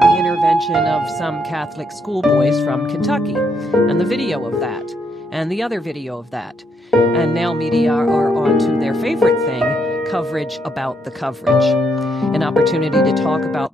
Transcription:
<<
  \new Staff \with { instrumentName = "Upright piano" } { \time 3/4 \key bes \mixolydian \tempo 4 = 80 aes''4 f''4. r8 | d''4. c''8 bes'4 | aes'2 r4 | bes'4. g'8 aes'4 |
bes'8 ees''2 r8 | d''4. bes'8 c''4 | }
  \new Staff \with { instrumentName = "Upright piano" } { \clef bass \time 3/4 \key bes \mixolydian <aes f'>2. | d4 aes4 <aes f'>4~ | <aes f'>2. | bes,4 bes4 <bes ees'>4~ |
<bes ees'>2. | c4 g4 <g c'>4 | }
>>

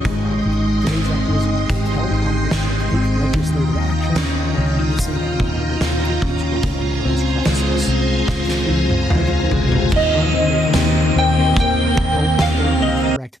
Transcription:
<<
  \new Staff \with { instrumentName = "Synth bell" } { \time 4/4 \key ees \mixolydian \tempo 4 = 73 r1 | r1 | r1 | ees''4. g''8 g''4 f''8 ees''8 | }
  \new Staff \with { instrumentName = "String machine" } { \time 4/4 \key ees \mixolydian << { <aes c'''>1 | <f' bes''>1~ | <f' bes''>1 | <ees bes'>1 | } \\ { <ees'' g''>1~ | <ees'' g''>1 | <c'' aes''>1 | <bes c'>1 | } >> }
  \new Staff \with { instrumentName = "Clean electric guitar" } { \time 4/4 \key ees \mixolydian aes8 ees'8 c'8 ees'8 g'8 ees'8 g'8 c'8 | ees8 ees'8 des'8 des'16 ees'16 f'8 ees'8 f'8 des'8 | r8 c'8 aes8 c'8 f'8 c'8 f'8 aes8 | ees8 c'8 g'8 c'8 bes8 c'8 g'8 c'8 | }
  \new Staff \with { instrumentName = "Fingered electric bass" } { \clef bass \time 4/4 \key ees \mixolydian aes,,8 aes,,8 aes,,8 g,,8 aes,,8 aes,,8 aes,,8 aes,,8 | ees,8 ees,8 ees,8 des,8 ees,8 ees,8 ees,8 ees,8 | des,8 des,8 des,8 c,8 des,8 des,8 des,8 des,8 | ees,4 ees,8 ees,8 ees,8 ees,8 ees,8 des,8 | }
  \new DrumStaff \with { instrumentName = "Drums" } \drummode { \time 4/4 <hh bd>4 <hh sn>4 <hh bd>4 <hh sn>4 | <hh bd>4 <hh sn>4 <hh bd>8 bd8 <hh sn>8 bd8 | <hh bd>4 <hh sn>4 <bd sn>16 sn8 tommh16 toml8 tomfh16 tomfh16 | <cymc bd>4 <cymr sn tamb>4 <bd cymr>8 bd8 <cymr sn tamb>4 | }
>>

